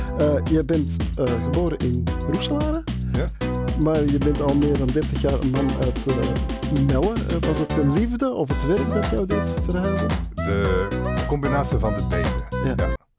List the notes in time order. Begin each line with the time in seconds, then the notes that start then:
Already playing: C2 B3 E4 G4 B4
0.06 closed hi-hat
0.20 E2, snare, open hi-hat
0.33 closed hi-hat
0.46 kick, snare, closed hi-hat
0.60 closed hi-hat
0.73 E2, snare, open hi-hat
0.87 closed hi-hat
1.00 kick, snare, closed hi-hat
1.13 closed hi-hat
1.27 E2 B3 E4 G4 B4, snare, open hi-hat
1.40 closed hi-hat
1.54 kick, snare, closed hi-hat
1.67 closed hi-hat
1.80 E2, snare, open hi-hat
1.94 closed hi-hat
2.07 B3 D#4 F#4 B4, kick, snare, closed hi-hat
2.20 closed hi-hat
2.34 B1, snare, open hi-hat
2.47 closed hi-hat
2.60 kick, snare, closed hi-hat
2.74 closed hi-hat
2.87 B1, snare, open hi-hat
3.01 closed hi-hat
3.14 kick, snare, closed hi-hat
3.28 closed hi-hat
3.41 B1 B3 D#4 F#4 B4, snare, open hi-hat
3.55 closed hi-hat
3.68 kick, snare, closed hi-hat
3.81 closed hi-hat
3.95 B1, snare, open hi-hat
4.08 snare, closed hi-hat
4.21 C4 E4 G4 A4, kick, snare, closed hi-hat
4.35 snare, closed hi-hat
4.48 C2, snare, open hi-hat
4.62 snare, closed hi-hat
4.75 kick, snare, closed hi-hat
4.88 snare, closed hi-hat
5.02 C2, snare, open hi-hat
5.15 snare, closed hi-hat
5.29 kick, snare, closed hi-hat
5.42 snare, closed hi-hat
5.55 C2 C4 E4 G4 A4, snare, open hi-hat
5.69 snare, closed hi-hat
5.82 kick, snare, closed hi-hat
5.95 snare, closed hi-hat
6.09 C2 C4 E4 G4 C5, snare, open hi-hat
6.22 snare, closed hi-hat
6.36 kick, snare, closed hi-hat, shaker
6.49 snare, closed hi-hat, shaker
6.63 C2, snare, open hi-hat, shaker
6.76 snare, closed hi-hat, shaker
6.89 kick, snare, closed hi-hat, shaker
7.03 snare, closed hi-hat, shaker
7.16 C2, snare, open hi-hat, shaker
7.29 snare, closed hi-hat, shaker
7.43 D4 F#4 A4 C5, snare, closed hi-hat, shaker
7.56 snare, closed hi-hat, shaker
7.70 D2 D4 F#4 A4 C5, open hi-hat, shaker
7.83 closed hi-hat, shaker
7.97 kick, snare
8.50 G3 B3 E4 G4 B4, kick, closed hi-hat, crash, shaker
8.64 closed hi-hat, shaker
8.77 E2 G3 B3 E4 G4 B4, open hi-hat, shaker
8.90 E5, closed hi-hat, shaker
9.03 kick, snare, clap, closed hi-hat, shaker
9.17 closed hi-hat, shaker
9.30 E2 G3 B3 E4 G4 B4 D5, open hi-hat, shaker
9.44 closed hi-hat, shaker
9.57 E2, kick, closed hi-hat, shaker
9.70 closed hi-hat, shaker
9.84 E2 D5, open hi-hat, shaker
9.97 clap, closed hi-hat, shaker
10.11 kick, snare, clap, closed hi-hat, shaker
10.24 closed hi-hat, shaker
10.37 E2 E5, open hi-hat, shaker
10.51 closed hi-hat, shaker
10.64 F#3 B3 D#4 F#4 B4, kick, closed hi-hat, shaker
10.78 closed hi-hat, shaker
10.91 B1 F#3 B3 D#4 F#4 B4, open hi-hat, shaker
11.04 D#5, closed hi-hat, shaker
11.18 kick, snare, clap, closed hi-hat, shaker
11.31 closed hi-hat, shaker
11.44 B1 F#3 B3 D#4 F#4 B4 D5, open hi-hat, shaker
11.58 closed hi-hat, shaker
11.71 B1, kick, closed hi-hat, shaker
11.85 D#5, closed hi-hat, shaker
11.98 B1, open hi-hat, shaker
12.12 D#5, clap, closed hi-hat, shaker
12.25 B4, kick, snare, clap, closed hi-hat, shaker
12.38 closed hi-hat, shaker
12.52 B1 B4, open hi-hat, shaker
12.65 closed hi-hat, shaker
12.78 A3 C4 E4 G4 A4 C5, kick, closed hi-hat, shaker
12.92 closed hi-hat, shaker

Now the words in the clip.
Uh, je bent uh, geboren in Roeselare, Ja. maar je bent al meer dan 30 jaar een man uit uh, Melle. Was het de liefde of het werk dat jou deed verhuizen? De combinatie van de beide, Ja. ja.